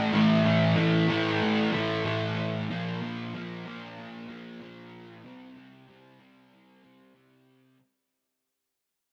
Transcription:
0, 0, Header, 1, 2, 480
1, 0, Start_track
1, 0, Tempo, 638298
1, 92, Time_signature, 4, 2, 24, 8
1, 6858, End_track
2, 0, Start_track
2, 0, Title_t, "Distorted electric guitar"
2, 0, Program_c, 0, 30
2, 0, Note_on_c, 0, 45, 70
2, 0, Note_on_c, 0, 52, 72
2, 0, Note_on_c, 0, 57, 82
2, 87, Note_off_c, 0, 45, 0
2, 93, Note_off_c, 0, 52, 0
2, 96, Note_on_c, 0, 45, 96
2, 102, Note_off_c, 0, 57, 0
2, 102, Note_on_c, 0, 52, 98
2, 111, Note_on_c, 0, 57, 99
2, 324, Note_off_c, 0, 57, 0
2, 333, Note_on_c, 0, 57, 71
2, 337, Note_off_c, 0, 52, 0
2, 346, Note_on_c, 0, 52, 61
2, 564, Note_off_c, 0, 45, 0
2, 573, Note_on_c, 0, 45, 63
2, 574, Note_off_c, 0, 52, 0
2, 581, Note_off_c, 0, 57, 0
2, 583, Note_on_c, 0, 52, 75
2, 590, Note_on_c, 0, 57, 78
2, 805, Note_off_c, 0, 57, 0
2, 814, Note_on_c, 0, 57, 71
2, 817, Note_off_c, 0, 52, 0
2, 827, Note_on_c, 0, 52, 52
2, 1055, Note_off_c, 0, 45, 0
2, 1287, Note_off_c, 0, 57, 0
2, 1297, Note_on_c, 0, 57, 66
2, 1302, Note_off_c, 0, 52, 0
2, 1311, Note_on_c, 0, 52, 50
2, 1535, Note_off_c, 0, 52, 0
2, 1537, Note_on_c, 0, 45, 70
2, 1540, Note_off_c, 0, 57, 0
2, 1544, Note_on_c, 0, 52, 75
2, 1549, Note_on_c, 0, 57, 80
2, 2004, Note_off_c, 0, 45, 0
2, 2007, Note_off_c, 0, 52, 0
2, 2010, Note_off_c, 0, 57, 0
2, 2024, Note_on_c, 0, 46, 91
2, 2032, Note_on_c, 0, 53, 93
2, 2036, Note_on_c, 0, 58, 105
2, 2260, Note_off_c, 0, 58, 0
2, 2269, Note_on_c, 0, 58, 73
2, 2273, Note_off_c, 0, 53, 0
2, 2282, Note_on_c, 0, 53, 65
2, 2502, Note_off_c, 0, 46, 0
2, 2509, Note_off_c, 0, 53, 0
2, 2514, Note_off_c, 0, 58, 0
2, 2514, Note_on_c, 0, 46, 63
2, 2518, Note_on_c, 0, 53, 76
2, 2523, Note_on_c, 0, 58, 79
2, 2740, Note_off_c, 0, 58, 0
2, 2749, Note_on_c, 0, 58, 71
2, 2754, Note_off_c, 0, 53, 0
2, 2763, Note_on_c, 0, 53, 60
2, 2987, Note_off_c, 0, 46, 0
2, 3212, Note_off_c, 0, 58, 0
2, 3221, Note_on_c, 0, 58, 67
2, 3226, Note_off_c, 0, 53, 0
2, 3235, Note_on_c, 0, 53, 52
2, 3457, Note_off_c, 0, 53, 0
2, 3462, Note_on_c, 0, 46, 73
2, 3465, Note_off_c, 0, 58, 0
2, 3466, Note_on_c, 0, 53, 71
2, 3474, Note_on_c, 0, 58, 85
2, 3926, Note_off_c, 0, 46, 0
2, 3928, Note_off_c, 0, 53, 0
2, 3932, Note_off_c, 0, 58, 0
2, 3939, Note_on_c, 0, 48, 96
2, 3943, Note_on_c, 0, 55, 92
2, 3951, Note_on_c, 0, 60, 107
2, 4172, Note_off_c, 0, 60, 0
2, 4181, Note_on_c, 0, 60, 73
2, 4185, Note_off_c, 0, 55, 0
2, 4194, Note_on_c, 0, 55, 61
2, 4415, Note_off_c, 0, 48, 0
2, 4420, Note_off_c, 0, 55, 0
2, 4424, Note_on_c, 0, 48, 68
2, 4429, Note_off_c, 0, 60, 0
2, 4430, Note_on_c, 0, 55, 68
2, 4438, Note_on_c, 0, 60, 73
2, 4648, Note_off_c, 0, 60, 0
2, 4657, Note_on_c, 0, 60, 68
2, 4663, Note_off_c, 0, 55, 0
2, 4672, Note_on_c, 0, 55, 57
2, 4901, Note_off_c, 0, 48, 0
2, 5127, Note_off_c, 0, 60, 0
2, 5136, Note_on_c, 0, 60, 65
2, 5139, Note_off_c, 0, 55, 0
2, 5148, Note_on_c, 0, 55, 48
2, 5366, Note_off_c, 0, 55, 0
2, 5368, Note_on_c, 0, 48, 68
2, 5374, Note_off_c, 0, 60, 0
2, 5375, Note_on_c, 0, 55, 71
2, 5383, Note_on_c, 0, 60, 76
2, 5837, Note_off_c, 0, 48, 0
2, 5841, Note_off_c, 0, 55, 0
2, 5845, Note_off_c, 0, 60, 0
2, 6858, End_track
0, 0, End_of_file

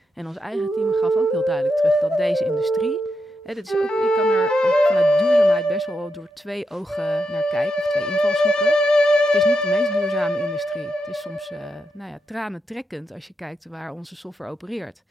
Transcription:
0, 0, Header, 1, 3, 480
1, 0, Start_track
1, 0, Tempo, 792602
1, 79, Time_signature, 2, 2, 24, 8
1, 2478, Tempo, 839161
1, 2958, Tempo, 923077
1, 3438, Tempo, 1052632
1, 3918, Tempo, 1125704
1, 6291, End_track
2, 0, Start_track
2, 0, Title_t, "Erhu"
2, 0, Program_c, 0, 110
2, 2232, Note_on_c, 0, 67, 62
2, 2357, Note_on_c, 0, 69, 75
2, 2366, Note_off_c, 0, 67, 0
2, 2713, Note_on_c, 0, 72, 82
2, 2722, Note_off_c, 0, 69, 0
2, 2916, Note_on_c, 0, 77, 55
2, 2924, Note_off_c, 0, 72, 0
2, 2957, Note_on_c, 0, 74, 84
2, 2965, Note_off_c, 0, 77, 0
2, 3438, Note_off_c, 0, 74, 0
2, 3914, Note_on_c, 0, 74, 96
2, 5958, Note_off_c, 0, 74, 0
2, 6291, End_track
3, 0, Start_track
3, 0, Title_t, "Xiao"
3, 0, Program_c, 1, 77
3, 319, Note_on_c, 1, 67, 59
3, 434, Note_on_c, 1, 69, 72
3, 443, Note_off_c, 1, 67, 0
3, 791, Note_on_c, 1, 72, 72
3, 800, Note_off_c, 1, 69, 0
3, 1031, Note_on_c, 1, 74, 90
3, 1040, Note_off_c, 1, 72, 0
3, 1270, Note_off_c, 1, 74, 0
3, 1274, Note_on_c, 1, 76, 66
3, 1302, Note_on_c, 1, 74, 72
3, 1308, Note_off_c, 1, 76, 0
3, 1394, Note_off_c, 1, 74, 0
3, 1394, Note_on_c, 1, 74, 69
3, 1417, Note_on_c, 1, 72, 75
3, 1423, Note_off_c, 1, 74, 0
3, 1511, Note_on_c, 1, 69, 74
3, 1520, Note_off_c, 1, 72, 0
3, 1875, Note_off_c, 1, 69, 0
3, 2236, Note_on_c, 1, 67, 68
3, 2348, Note_off_c, 1, 67, 0
3, 2360, Note_on_c, 1, 69, 72
3, 2693, Note_off_c, 1, 69, 0
3, 2713, Note_on_c, 1, 72, 85
3, 2835, Note_on_c, 1, 74, 95
3, 2844, Note_off_c, 1, 72, 0
3, 2959, Note_off_c, 1, 74, 0
3, 2962, Note_on_c, 1, 74, 86
3, 3419, Note_off_c, 1, 74, 0
3, 3911, Note_on_c, 1, 74, 77
3, 5955, Note_off_c, 1, 74, 0
3, 6291, End_track
0, 0, End_of_file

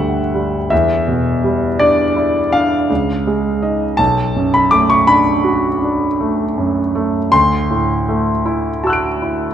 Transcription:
0, 0, Header, 1, 2, 480
1, 0, Start_track
1, 0, Tempo, 733496
1, 467, Time_signature, 9, 3, 24, 8
1, 3816, Tempo, 753769
1, 6173, End_track
2, 0, Start_track
2, 0, Title_t, "Grand piano"
2, 0, Program_c, 0, 0
2, 0, Control_c, 0, 64, 127
2, 0, Note_on_c, 0, 31, 53
2, 0, Note_on_c, 0, 38, 40
2, 0, Note_on_c, 0, 55, 43
2, 0, Note_on_c, 0, 62, 45
2, 0, Note_on_c, 0, 66, 47
2, 0, Note_on_c, 0, 76, 80
2, 0, Note_on_c, 0, 78, 69
2, 0, Note_on_c, 0, 79, 87
2, 122, Note_off_c, 0, 55, 0
2, 222, Note_on_c, 0, 55, 44
2, 369, Note_off_c, 0, 38, 0
2, 440, Note_off_c, 0, 31, 0
2, 460, Note_off_c, 0, 76, 0
2, 460, Note_on_c, 0, 76, 79
2, 463, Note_off_c, 0, 78, 0
2, 468, Note_off_c, 0, 55, 0
2, 468, Note_on_c, 0, 40, 55
2, 479, Control_c, 0, 64, 0
2, 480, Note_off_c, 0, 62, 0
2, 481, Note_off_c, 0, 79, 0
2, 483, Note_off_c, 0, 66, 0
2, 565, Control_c, 0, 64, 127
2, 705, Note_on_c, 0, 47, 42
2, 942, Note_on_c, 0, 55, 47
2, 1090, Note_off_c, 0, 47, 0
2, 1174, Note_on_c, 0, 74, 82
2, 1183, Note_off_c, 0, 76, 0
2, 1185, Note_on_c, 0, 62, 43
2, 1324, Note_off_c, 0, 55, 0
2, 1416, Note_on_c, 0, 64, 47
2, 1563, Note_off_c, 0, 62, 0
2, 1652, Note_off_c, 0, 74, 0
2, 1652, Note_on_c, 0, 77, 82
2, 1659, Note_on_c, 0, 62, 47
2, 1798, Note_off_c, 0, 64, 0
2, 1871, Note_off_c, 0, 40, 0
2, 1897, Note_off_c, 0, 62, 0
2, 1897, Note_on_c, 0, 37, 49
2, 1908, Control_c, 0, 64, 0
2, 2013, Control_c, 0, 64, 127
2, 2142, Note_on_c, 0, 56, 45
2, 2373, Note_on_c, 0, 63, 38
2, 2373, Note_on_c, 0, 75, 45
2, 2518, Note_off_c, 0, 56, 0
2, 2587, Note_off_c, 0, 75, 0
2, 2588, Note_off_c, 0, 63, 0
2, 2589, Note_off_c, 0, 37, 0
2, 2599, Note_on_c, 0, 81, 86
2, 2608, Note_off_c, 0, 77, 0
2, 2610, Note_on_c, 0, 35, 57
2, 2620, Control_c, 0, 64, 0
2, 2717, Control_c, 0, 64, 127
2, 2855, Note_on_c, 0, 42, 45
2, 2970, Note_off_c, 0, 81, 0
2, 2970, Note_on_c, 0, 83, 81
2, 3082, Note_on_c, 0, 86, 85
2, 3087, Note_on_c, 0, 57, 45
2, 3094, Note_off_c, 0, 83, 0
2, 3204, Note_on_c, 0, 85, 88
2, 3210, Note_off_c, 0, 86, 0
2, 3242, Note_off_c, 0, 42, 0
2, 3320, Note_on_c, 0, 83, 93
2, 3327, Note_on_c, 0, 62, 47
2, 3330, Note_off_c, 0, 85, 0
2, 3474, Note_off_c, 0, 57, 0
2, 3561, Note_on_c, 0, 66, 49
2, 3714, Note_off_c, 0, 62, 0
2, 3809, Note_on_c, 0, 62, 44
2, 3952, Note_off_c, 0, 66, 0
2, 4054, Note_on_c, 0, 57, 44
2, 4193, Note_off_c, 0, 62, 0
2, 4291, Note_on_c, 0, 42, 48
2, 4430, Note_off_c, 0, 57, 0
2, 4530, Note_on_c, 0, 57, 50
2, 4667, Note_off_c, 0, 42, 0
2, 4736, Note_off_c, 0, 35, 0
2, 4754, Note_off_c, 0, 83, 0
2, 4762, Note_on_c, 0, 84, 99
2, 4764, Note_off_c, 0, 57, 0
2, 4768, Note_on_c, 0, 38, 56
2, 4774, Control_c, 0, 64, 0
2, 4876, Control_c, 0, 64, 127
2, 5009, Note_on_c, 0, 45, 46
2, 5253, Note_on_c, 0, 57, 45
2, 5393, Note_off_c, 0, 45, 0
2, 5488, Note_on_c, 0, 64, 55
2, 5634, Note_off_c, 0, 57, 0
2, 5729, Note_on_c, 0, 81, 43
2, 5731, Note_on_c, 0, 66, 48
2, 5751, Note_on_c, 0, 88, 45
2, 5768, Note_on_c, 0, 90, 43
2, 5789, Note_on_c, 0, 98, 43
2, 5874, Note_off_c, 0, 64, 0
2, 5976, Note_on_c, 0, 64, 46
2, 6119, Note_off_c, 0, 66, 0
2, 6173, Note_off_c, 0, 38, 0
2, 6173, Note_off_c, 0, 64, 0
2, 6173, Note_off_c, 0, 81, 0
2, 6173, Note_off_c, 0, 84, 0
2, 6173, Note_off_c, 0, 88, 0
2, 6173, Note_off_c, 0, 90, 0
2, 6173, Note_off_c, 0, 98, 0
2, 6173, End_track
0, 0, End_of_file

